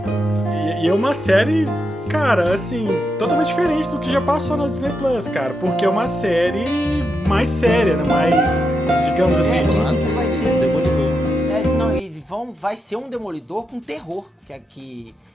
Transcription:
<<
  \new Staff \with { instrumentName = "Nylon-string guitar" } { \time 6/8 \key ees \major \tempo 4. = 50 ees''4 r2 | r8 bes'8 f''8 ees''8 d''4 | d''2 r4 | r8 ees''8 f''16 g''8. f''8 ees''8 |
c''2 r4 | }
  \new Staff \with { instrumentName = "String section" } { \time 6/8 \key ees \major r2. | r2. | r2. | <ees bes f' g' c''>2.~ |
<ees bes f' g' c''>2. | }
  \new Staff \with { instrumentName = "Steel-string acoustic guitar" } { \time 6/8 \key ees \major << { r8 f'8 aes'4 f'4 | r8 d'8 f'4 d'4 | r8 d'8 f'4 c'16 d'8. | r4 c'4 ees'8 c'8 |
r4 c'4 ees'8 c'8 | } \\ { aes,4 ees4 ees4 | bes,4 f4 f,4 | bes,4 f4 f,4 | ees,8 ees4 ees4. |
ees,8 ees4 ees4. | } >> }
  \new Staff \with { instrumentName = "Felt piano" } { \clef bass \time 6/8 \key ees \major r2. | r2. | r2. | r8 f2~ f16 r16 |
g16 bes16 c'2~ c'16 r16 | }
  \new Staff \with { instrumentName = "Fretless electric bass" } { \clef bass \time 6/8 \key ees \major aes,8 r4 aes,4 aes,8 | bes,,8 r4 bes,,4 bes,8 | bes,,8 r4 bes,,4 d,8 | ees,4 bes,,8 ees,4 ees,8 |
ees,4 bes,,8 ees,4 ees,8 | }
>>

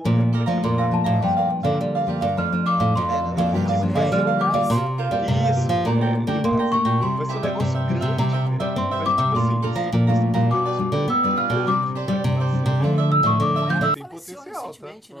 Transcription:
<<
  \new Staff \with { instrumentName = "Celesta" } { \time 4/4 \key c \mixolydian \tempo 4 = 103 r4 c'''8 a''8 g''8 r4. | f'''8 d'''8 c'''8 r4. f'''8 d'''8 | c'''8 r4. bes''4 c'''8 des'''8 | c'''8 r4. bes''4 c'''8 d'''8 |
c'''8 r4. d'''4 e'''8 f'''8 | d'''8 r2 e'''16 des'''16 d'''8 g'''16 e'''16 | }
  \new Staff \with { instrumentName = "Cavaquinho" } { \time 4/4 \key c \mixolydian <a' d'' f'' bes''>16 r16 <a' d'' f'' bes''>16 <d'' f'' bes''>16 <a' d'' f'' bes''>16 <d'' f'' bes''>8 <d'' f'' bes''>16 <g' bes' d'' f''>16 <bes' d'' f''>16 r16 <bes' d'' f''>8 <bes' d'' f''>16 <g' bes' d'' f''>16 <bes' d'' f''>16 | <d' a' d'' f''>16 r16 <d' a' d'' f''>16 <a' d'' f''>16 <d' a' d'' f''>16 <a' d'' f''>8 <a' d'' f''>16 <g' bes' d'' f''>16 <bes' d'' f''>16 r16 <bes' d'' f''>8 <bes' d'' f''>16 <g' bes' d'' f''>16 <bes' d'' f''>16 | <f' bes' c'' f''>16 r16 <f' bes' c'' f''>16 <bes' c'' f''>16 <f' bes' c'' f''>16 <bes' c'' f''>8 <bes' c'' f''>16 <a' d'' g'' bes''>16 <d'' g'' bes''>16 r16 <d'' g'' bes''>8 <d'' g'' bes''>16 <a' d'' g'' bes''>16 <d'' g'' bes''>16 | <e' g' c'' e''>16 r16 <e' g' c'' e''>16 <g' c'' e''>16 <e' g' c'' e''>16 <g' c'' e''>8 <g' c'' e''>16 <e' g' c'' e''>16 <g' c'' e''>16 r16 <g' c'' e''>8 <g' c'' e''>16 <e' g' c'' e''>16 <g' c'' e''>16 |
<a' d'' f'' bes''>16 r16 <a' d'' f'' bes''>16 <d'' f'' bes''>16 <a' d'' f'' bes''>16 <d'' f'' bes''>8 <d'' f'' bes''>16 <f' g' b' d''>16 <g' b' d''>16 r16 <g' b' d''>8 <g' b' d''>16 <f' g' b' d''>16 <g' b' d''>16 | <d' g' c'' d''>16 r16 <d' g' c'' d''>16 <g' c'' d''>16 <d' g' c'' d''>16 <g' c'' d''>8 <g' c'' d''>16 <f' a' d'' e''>16 <a' d'' e''>16 r16 <a' d'' e''>8 <a' d'' e''>16 <f' a' d'' e''>16 <a' d'' e''>16 | }
  \new Staff \with { instrumentName = "Nylon-string guitar" } { \time 4/4 \key c \mixolydian << { <f a d'>8 r16 <f a d'>8. <f a d'>8 <f bes d'>8. <f bes d'>8. <f bes d'>16 r16 | <f a d'>16 <f a d'>8. <f a d'>8 r16 <f bes d'>8. <f bes d'>8 <f bes d'>8. <bes f' g'>16~ | <bes f' g'>16 r8 <bes f' g'>8. <bes f' g'>8 <a d' g'>8. <a d' g'>8. <a d' g'>8 | <g c' e'>8. <g c' e'>8. <g c' e'>8 <g c' e'>8. <g c' e'>8. <g c' e'>16 r16 |
<a d' f'>8 <a d' f'>8 r16 <a d' f'>8 <g d' f'>8. <g d' f'>8 r16 <g d' f'>8. | <g c' d'>8 r16 <g c' d'>8. <g c' d'>8 <f a e'>8. <f a e'>8. <f a e'>16 r16 | } \\ { bes,4 f,4 g,4 d4 | f,4 f,4 g,4 d4 | c4 g,4 bes,4 bes,4 | c4 g,4 c4 g,4 |
bes,4 f4 b,4 b,4 | c4 g,4 d4 a,4 | } >> }
  \new Staff \with { instrumentName = "Nylon-string guitar" } { \clef bass \time 4/4 \key c \mixolydian bes,8. f16 bes,8. a,16 g,8. d16 g8. g,16 | f,8. a,16 f,8. f,16 g,8. d16 g8. g16 | c8. g16 c8. f16 bes,8. d16 bes8. bes,16 | c8. g16 c8. c16 c8. g16 c'8. c16 |
bes,8. f16 bes,8. bes,16 b,8. d16 b8. b,16 | c8. g16 c8. c16 d8. a,16 d8. d16 | }
>>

